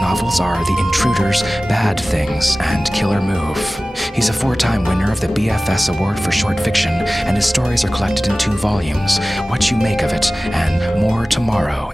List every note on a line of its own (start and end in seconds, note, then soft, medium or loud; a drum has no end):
0.00 0.27 A#1 medium
0.00 0.11 F3 medium
0.00 0.11 A#3 medium
0.00 0.12 C4 medium
0.00 0.12 F4 medium
0.00 0.32 F4 medium
0.00 0.57 A#5 loud
0.11 0.32 F3 medium
0.11 0.33 A#3 medium
0.11 0.33 C4 medium
0.11 0.32 F4 medium
0.11 high bongo medium
0.11 high conga medium
0.33 0.94 F2 loud
0.33 0.54 A#3 soft
0.33 0.54 C4 soft
0.33 0.54 F4 medium
0.33 0.54 A#4 medium
0.33 high bongo soft
0.55 0.76 F4 medium
0.55 0.98 C6 loud
0.55 muted nylon-string guitar stroke medium
0.55 high bongo medium
0.55 high conga soft
0.76 0.97 A#3 soft
0.76 0.98 C4 soft
0.76 0.97 F4 medium
0.76 1.18 A#4 medium
0.76 high bongo soft
0.76 high conga soft
0.98 1.99 G#2 medium
0.98 1.40 F3 medium
0.98 1.40 A#3 medium
0.98 1.41 C4 medium
0.98 1.41 F4 medium
0.98 1.22 C6 loud
0.98 high bongo soft
0.98 low bongo medium
0.98 high conga medium
1.19 1.40 C5 medium
1.19 2.01 F5 loud
1.19 high conga medium
1.40 1.82 C3 medium
1.40 1.83 F3 medium
1.40 1.83 G3 medium
1.40 1.62 C4 medium
1.40 1.84 C4 medium
1.40 1.84 F4 medium
1.40 high bongo medium
1.40 high conga soft
1.62 2.04 F4 medium
1.62 high bongo soft
1.62 high conga soft
1.83 2.04 C3 medium
1.83 2.05 F3 medium
1.83 2.05 G3 medium
1.83 2.05 C4 medium
1.83 2.04 F4 medium
1.83 high bongo medium
1.83 high conga medium
2.05 2.66 C2 medium
2.05 2.26 G3 soft
2.05 2.47 C4 medium
2.05 2.27 C4 soft
2.05 2.26 F4 soft
2.05 high bongo soft
2.05 high conga soft
2.27 2.72 G5 loud
2.27 muted nylon-string guitar stroke medium
2.27 high bongo medium
2.27 high conga soft
2.27 low conga medium
2.48 2.70 G3 soft
2.48 2.70 C4 soft
2.48 2.69 F4 medium
2.48 2.69 G4 medium
2.48 high bongo soft
2.48 high conga soft
2.70 3.72 G1 medium
2.70 3.12 C3 medium
2.70 3.13 F3 medium
2.70 3.13 G3 medium
2.70 3.13 C4 medium
2.70 2.91 F4 medium
2.70 3.13 F4 medium
2.70 3.15 G#5 loud
2.70 high bongo soft
2.70 low bongo medium
2.70 high conga medium
2.92 3.33 D4 medium
2.92 high conga medium
3.13 3.54 B2 medium
3.13 3.55 D3 medium
3.13 3.55 G3 medium
3.13 3.56 B3 medium
3.13 3.56 G4 medium
3.13 4.43 G5 medium
3.13 high bongo medium
3.13 high conga soft
3.35 3.77 G4 medium
3.35 high bongo soft
3.35 high conga soft
3.55 3.77 B2 medium
3.55 3.77 D3 medium
3.55 3.77 G3 medium
3.55 3.77 B3 medium
3.55 3.76 G4 medium
3.55 high bongo medium
3.55 high conga medium
3.78 4.38 D2 medium
3.78 3.99 G3 soft
3.78 3.99 B3 soft
3.78 3.98 G4 soft
3.78 3.99 B4 medium
3.78 high bongo soft
3.78 high conga soft
3.99 4.20 G4 medium
3.99 muted nylon-string guitar stroke medium
3.99 high bongo medium
3.99 high conga soft
4.20 4.42 G3 soft
4.20 4.42 B3 soft
4.20 4.41 G4 medium
4.20 4.63 B4 medium
4.20 high bongo medium
4.20 high conga medium
4.41 5.44 C2 medium
4.41 4.84 B2 medium
4.41 4.84 D3 medium
4.41 4.85 G3 medium
4.41 4.85 B3 medium
4.41 4.85 G4 medium
4.41 low conga medium
4.49 low bongo medium
4.63 4.85 D5 medium
4.63 low bongo loud
4.63 low conga loud
4.85 5.26 C3 medium
4.85 5.27 D#3 medium
4.85 5.27 G3 medium
4.85 5.06 D4 medium
4.85 5.28 D4 medium
4.85 5.28 G4 medium
4.85 high bongo medium
4.85 high conga soft
5.07 5.49 G4 medium
5.07 high bongo soft
5.07 high conga soft
5.27 5.48 C3 medium
5.27 5.49 D#3 medium
5.27 5.49 G3 medium
5.27 5.49 D4 medium
5.27 5.48 G4 medium
5.27 high bongo medium
5.27 high conga medium
5.49 6.10 D#2 medium
5.49 5.70 G3 soft
5.49 5.91 D4 medium
5.49 5.71 D4 soft
5.49 5.70 G4 soft
5.49 6.11 G5 loud
5.49 high bongo soft
5.71 muted nylon-string guitar stroke medium
5.71 high bongo medium
5.71 high conga soft
5.71 low conga medium
5.93 6.14 G3 soft
5.93 6.14 D4 soft
5.93 6.13 G4 soft
5.93 6.35 G4 medium
5.93 high bongo soft
5.93 high conga soft
6.14 7.16 F2 medium
6.14 6.56 C3 medium
6.14 6.56 D#3 medium
6.14 6.57 G3 medium
6.14 6.57 D4 medium
6.14 6.57 G4 medium
6.14 6.59 G5 loud
6.14 high bongo soft
6.14 low bongo medium
6.14 high conga medium
6.36 6.78 C5 medium
6.36 high conga medium
6.57 6.99 C3 medium
6.57 7.00 D#3 medium
6.57 7.00 G#3 medium
6.57 7.00 C4 medium
6.57 7.00 F4 medium
6.57 6.78 D#5 medium
6.57 high bongo medium
6.57 high conga soft
6.79 7.21 D#5 medium
6.79 7.61 F5 medium
6.79 high bongo soft
6.79 high conga soft
7.00 7.21 C3 medium
7.00 7.21 D#3 medium
7.00 7.22 G#3 medium
7.00 7.22 C4 medium
7.00 7.20 F4 medium
7.00 high bongo medium
7.00 high conga medium
7.22 7.82 C2 medium
7.22 7.43 G#3 soft
7.22 7.43 C4 soft
7.22 7.43 F4 soft
7.22 7.64 C5 medium
7.22 high bongo soft
7.22 high conga soft
7.43 muted nylon-string guitar stroke medium
7.43 high bongo medium
7.43 high conga soft
7.65 7.86 G#3 soft
7.65 7.86 C4 soft
7.65 7.86 F4 medium
7.65 8.07 G#4 medium
7.65 high bongo soft
7.65 high conga soft
7.86 8.88 C2 medium
7.86 8.28 C3 medium
7.86 8.29 D#3 medium
7.86 8.29 G#3 medium
7.86 8.30 C4 medium
7.86 8.30 F4 medium
7.86 high bongo soft
7.86 low bongo medium
7.86 high conga soft
8.08 8.29 C5 medium
8.08 high conga medium
8.29 8.71 C3 medium
8.29 8.72 D#3 medium
8.29 8.72 G3 medium
8.29 8.50 D4 medium
8.29 8.73 D4 medium
8.29 8.73 G4 medium
8.29 high bongo medium
8.29 high conga soft
8.51 8.93 G4 medium
8.51 high bongo soft
8.51 high conga soft
8.72 8.93 C3 medium
8.72 8.93 D#3 medium
8.72 8.94 G3 medium
8.72 8.94 D4 medium
8.72 8.93 G4 medium
8.72 high bongo medium
8.72 high conga medium
8.94 9.55 G2 medium
8.94 9.15 G3 soft
8.94 9.36 D4 medium
8.94 9.15 D4 soft
8.94 9.15 G4 soft
8.94 9.56 G5 loud
8.94 high bongo soft
8.94 high conga soft
9.15 muted nylon-string guitar stroke medium
9.15 high bongo medium
9.15 high conga soft
9.15 low conga medium
9.36 9.58 G3 soft
9.36 9.58 D4 soft
9.36 9.57 G4 medium
9.36 9.79 G4 medium
9.36 high bongo soft
9.36 high conga soft
9.58 10.60 F2 medium
9.58 10.00 C3 medium
9.58 10.01 D#3 medium
9.58 10.01 G3 medium
9.58 10.01 D4 medium
9.58 10.02 G4 medium
9.58 10.04 G5 loud
9.58 high bongo soft
9.58 low bongo medium
9.58 high conga medium
9.80 10.22 C5 medium
9.80 high conga medium
10.01 10.43 C3 medium
10.01 10.44 D#3 medium
10.01 10.44 G#3 medium
10.01 10.44 C4 medium
10.01 10.45 F4 medium
10.01 10.24 F5 loud
10.01 high bongo medium
10.01 high conga soft
10.23 10.65 D#5 medium
10.23 11.06 F5 medium
10.23 high bongo soft
10.44 10.65 C3 medium
10.44 10.65 D#3 medium
10.44 10.66 G#3 medium
10.44 10.66 C4 medium
10.44 10.64 F4 medium
10.44 high bongo medium
10.44 high conga medium
10.66 11.06 F2 loud
10.66 10.87 C4 soft
10.66 10.87 F4 soft
10.66 11.08 C5 medium
10.66 high bongo soft
10.87 muted nylon-string guitar stroke medium
10.87 high bongo medium
10.87 high conga soft
11.09 11.29 D2 medium
11.09 11.30 G#3 soft
11.09 11.30 C4 soft
11.09 11.29 F4 soft
11.09 11.51 G#4 medium
11.09 high bongo soft
11.09 high conga soft
11.30 11.66 C2 medium
11.30 11.66 C3 medium
11.30 11.66 D#3 medium
11.30 11.66 G#3 medium
11.30 11.66 C4 medium
11.30 11.66 F4 medium
11.30 high bongo soft
11.30 low bongo medium
11.30 high conga soft
11.52 11.66 C5 medium
11.52 high conga medium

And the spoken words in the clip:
novels are The Intruders, Bad Things, and Killer Move. He's a four time winner of the BFS Award for Short Fiction, and his stories are collected in two volumes What You Make of It and More Tomorrow